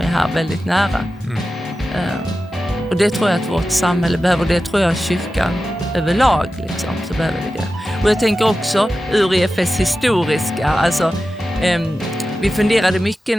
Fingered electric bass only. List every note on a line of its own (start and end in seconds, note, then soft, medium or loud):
0.03 0.30 D2 medium
0.48 0.65 F#2 medium
0.76 0.85 F#2 medium
0.92 1.09 A2 medium
1.20 1.30 A2 medium
1.36 1.63 A2 medium
1.80 2.08 D2 medium
2.24 2.42 F#2 medium
2.52 2.62 F#2 medium
2.69 2.86 A2 medium
2.97 3.07 A2 medium
3.12 3.40 A2 medium
3.58 3.85 A1 medium
4.02 4.19 C#2 medium
4.30 4.40 C#2 medium
4.47 4.64 E2 medium
4.75 4.85 E2 medium
4.91 5.18 E2 medium
5.35 5.63 A1 medium
5.80 5.97 C#2 medium
6.07 6.17 C#2 medium
6.24 6.41 E2 medium
6.52 6.62 E2 medium
6.68 6.95 E2 medium
7.13 7.40 D2 medium
7.58 7.75 F#2 medium
7.86 7.96 F#2 medium
8.02 8.19 A2 medium
8.30 8.40 A2 medium
8.46 8.73 A2 medium
8.90 9.17 D2 medium
9.34 9.52 F#2 medium
9.63 9.73 F#2 medium
9.79 9.96 A2 loud
10.07 10.16 A2 medium
10.23 10.50 A2 medium
10.67 10.95 D2 medium
11.12 11.29 F#2 medium
11.40 11.49 F#2 medium
11.56 11.73 A2 medium
11.84 11.94 A2 medium
12.00 12.28 A2 medium
12.45 12.72 D2 medium
12.89 13.06 F#2 medium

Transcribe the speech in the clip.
är här väldigt nära. Um, och det tror jag att vårt samhälle behöver det tror jag kyrkan överlag liksom, så behöver vi det. Och jag tänker också ur EFS historiska, alltså Um, vi funderade mycket